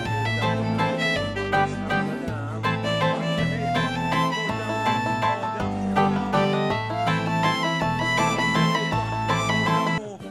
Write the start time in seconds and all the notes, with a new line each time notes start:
0.05 A1 A2 A5
0.25 E5
0.41 E3 A3 C4 E4 C5 A5
0.63 A4
0.78 E3 A3 C4 E4 C5 A5
0.98 E5
1.16 G1 G2 D5
1.36 G4
1.52 D3 G3 B3 G4 D5 G5
1.73 B3 G4
1.89 D3 G3 B3 G4 D5 G5
2.10 B3 G4
2.27 A1 A2
2.63 E3 A3 C4 E4 C5 A5
2.84 C4 E4 D5
3.00 E3 A3 C4 E4 C5 A5
3.21 C4 E4 D5
3.38 E1 E2 E5
3.58 F5
3.74 E3 A3 C4 E4 C5 G5 A5
3.95 A5
4.11 E3 A3 C4 E4 C5 A5 C6
4.31 E4 B5
4.49 A1 A2 A3 A5
4.69 E4
4.85 B2 A3 C4 E4 C5 A5
5.06 E4
5.22 A2 A3 C4 E4 C5 A5
5.43 A4
5.59 G1 G2 B3
5.96 D3 G3 B3 G4 A4 D5 G5
6.16 B3 G4
6.33 D3 G3 B3 G4 A4 D5 G5
6.53 D4 D#5
6.70 A1 A2 A3 E5
6.90 E4 F5
7.06 E3 A3 C4 E4 C5 G5 A5
7.26 A3 C4 E4 A5
7.43 E3 A3 C4 E4 C5 A5 C6
7.63 C4 E4 B5
7.80 E1 E2 A3 A5
8.00 E4 B5
8.17 E3 A3 C4 E4 C5 A5 D6
8.38 A3 C4 E4 B5
8.54 E3 A3 C4 E4 C5 A5 C6
8.75 E4 B5
8.91 A1 A2 A3 A5
9.12 E4
9.28 E3 A3 C4 E4 A4 C5 A5 D6
9.49 A3 B5
9.65 E3 A3 C4 E4 A4 C5 A5 C6
9.86 C4 E4 B5